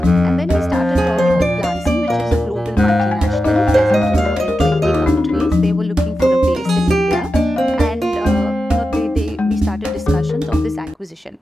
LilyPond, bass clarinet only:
\new Staff \with { instrumentName = "Bass clarinet" } { \clef bass \time 12/8 \key f \dorian \tempo 4. = 88 f,4 f,8 f4. bes,8 r4 bes,4 bes,8 | aes,4 aes,8 aes,4. ees,8 r4 ees,4 ees,8 | r1. | r1. | }